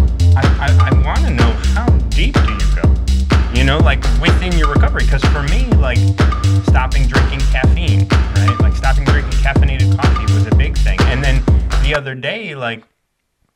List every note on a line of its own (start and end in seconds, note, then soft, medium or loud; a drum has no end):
0.08 closed hi-hat soft
0.20 0.35 F2 medium
0.20 open hi-hat loud
0.32 closed hi-hat medium
0.44 kick loud
0.44 clap loud
0.44 closed hi-hat medium
0.56 closed hi-hat soft
0.68 0.83 F2 loud
0.68 open hi-hat loud
0.80 closed hi-hat medium
0.80 high woodblock medium
0.92 kick loud
0.92 closed hi-hat medium
1.04 closed hi-hat soft
1.16 1.31 C2 loud
1.16 open hi-hat loud
1.28 closed hi-hat medium
1.40 kick loud
1.40 clap loud
1.40 closed hi-hat soft
1.52 closed hi-hat soft
1.64 1.79 C2 medium
1.64 open hi-hat loud
1.76 closed hi-hat medium
1.88 kick loud
1.88 closed hi-hat medium
2.00 closed hi-hat soft
2.12 2.27 G1 medium
2.12 open hi-hat loud
2.24 closed hi-hat medium
2.36 kick loud
2.36 clap loud
2.36 closed hi-hat soft
2.48 closed hi-hat soft
2.48 high woodblock medium
2.60 2.75 G1 medium
2.60 open hi-hat loud
2.72 closed hi-hat soft
2.84 kick loud
2.84 closed hi-hat soft
2.96 closed hi-hat soft
3.08 3.23 C2 loud
3.08 open hi-hat loud
3.20 closed hi-hat medium
3.32 kick loud
3.32 clap loud
3.32 closed hi-hat soft
3.44 closed hi-hat soft
3.56 3.71 C2 medium
3.56 open hi-hat loud
3.68 closed hi-hat soft
3.80 kick loud
3.80 closed hi-hat medium
3.92 closed hi-hat soft
4.03 4.19 G1 medium
4.03 clap medium
4.03 open hi-hat loud
4.16 closed hi-hat medium
4.27 kick loud
4.27 clap loud
4.27 closed hi-hat soft
4.40 closed hi-hat soft
4.52 4.67 G1 medium
4.52 open hi-hat loud
4.64 closed hi-hat soft
4.64 high woodblock medium
4.75 kick loud
4.75 closed hi-hat soft
4.88 closed hi-hat soft
5.00 5.15 G1 loud
5.00 open hi-hat loud
5.12 closed hi-hat medium
5.23 kick loud
5.23 clap loud
5.23 closed hi-hat medium
5.36 closed hi-hat soft
5.48 5.63 G1 medium
5.48 open hi-hat loud
5.60 closed hi-hat soft
5.72 kick loud
5.72 closed hi-hat soft
5.84 closed hi-hat soft
5.96 6.11 G2 medium
5.96 open hi-hat loud
6.08 closed hi-hat medium
6.20 kick loud
6.20 clap loud
6.20 closed hi-hat soft
6.32 closed hi-hat soft
6.32 high woodblock medium
6.44 6.59 G2 medium
6.44 open hi-hat loud
6.56 closed hi-hat soft
6.68 kick loud
6.68 closed hi-hat medium
6.80 closed hi-hat soft
6.92 7.07 G1 loud
6.92 open hi-hat loud
7.04 closed hi-hat medium
7.16 kick loud
7.16 clap loud
7.16 closed hi-hat medium
7.28 closed hi-hat soft
7.40 7.55 G1 medium
7.40 open hi-hat loud
7.52 closed hi-hat medium
7.64 kick loud
7.64 closed hi-hat medium
7.76 closed hi-hat soft
7.88 8.03 G2 medium
7.88 open hi-hat loud
8.00 closed hi-hat medium
8.12 kick loud
8.12 clap loud
8.12 closed hi-hat medium
8.24 closed hi-hat soft
8.36 8.51 G2 medium
8.36 open hi-hat loud
8.48 closed hi-hat medium
8.48 high woodblock medium
8.60 kick loud
8.60 closed hi-hat medium
8.72 closed hi-hat soft
8.84 8.99 G1 loud
8.84 open hi-hat loud
8.96 closed hi-hat medium
9.08 kick loud
9.08 clap loud
9.08 closed hi-hat medium
9.20 closed hi-hat soft
9.32 9.47 G1 medium
9.32 open hi-hat loud
9.44 closed hi-hat medium
9.56 kick loud
9.56 closed hi-hat medium
9.68 closed hi-hat soft
9.80 9.95 G2 loud
9.80 open hi-hat loud
9.92 closed hi-hat medium
10.04 kick loud
10.04 clap loud
10.04 closed hi-hat medium
10.16 closed hi-hat soft
10.16 high woodblock medium
10.28 10.43 G2 loud
10.28 open hi-hat loud
10.40 closed hi-hat medium
10.52 kick loud
10.52 closed hi-hat medium
10.64 closed hi-hat soft
10.76 10.91 G1 loud
10.76 open hi-hat loud
10.88 closed hi-hat medium
11.00 kick loud
11.00 clap loud
11.00 closed hi-hat medium
11.12 closed hi-hat soft
11.24 11.39 G1 medium
11.24 open hi-hat loud
11.36 closed hi-hat medium
11.48 kick loud
11.48 closed hi-hat medium
11.60 closed hi-hat soft
11.72 11.87 G1 medium
11.72 clap medium
11.72 open hi-hat loud
11.84 closed hi-hat medium